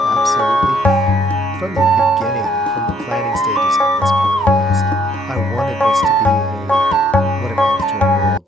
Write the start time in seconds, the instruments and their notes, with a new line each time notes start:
Already playing: tanpura C#2 G#2 C#3, bansuri D6
0.11 tanpura G#2
0.16 tabla na
0.39 bansuri C#6, tabla na
0.63 tanpura C#3, tabla ke
0.85 bansuri G#5, tabla na, tabla ge
1.08 tabla ge
1.22 tanpura C#3
1.31 tabla te
1.54 tabla te
1.76 tanpura C#2, bansuri A5, tabla tin, tabla ge
1.99 tabla na
2.22 bansuri G#5, tabla na
2.30 tanpura G#2
2.43 bansuri G#5 A5, tabla te
2.66 tabla te
2.77 tabla te
2.85 tanpura C#3
2.89 tabla ke
3.00 tabla te
3.11 bansuri G#5, tabla na
3.33 bansuri C6, tabla ke
3.39 tanpura C#3
3.56 bansuri D6, tabla tin
3.80 tabla na
3.92 tanpura C#2
4.01 bansuri C#6, tabla na, tabla ge
4.25 tabla te
4.46 tanpura G#2, bansuri G#5, tabla na, tabla ge
4.70 tabla ge
4.92 tabla te
4.99 tanpura C#3
5.14 tabla te
5.36 tabla tin, tabla ge
5.53 tanpura C#3
5.58 tabla na
5.81 bansuri C#6, tabla na
6.03 bansuri A5, tabla ke
6.07 tanpura C#2
6.25 bansuri G#5, tabla na, tabla ge
6.60 tanpura G#2
6.69 bansuri C#6, tabla na
6.91 bansuri A5, tabla ke
7.13 tanpura C#3, bansuri G#5, tabla na, tabla ge
7.57 bansuri C#6, tabla na
7.66 tanpura C#3
7.78 bansuri A5 C6, tabla ke
7.99 tanpura G#2, bansuri G#5, tabla na, tabla ge
8.23 tabla ge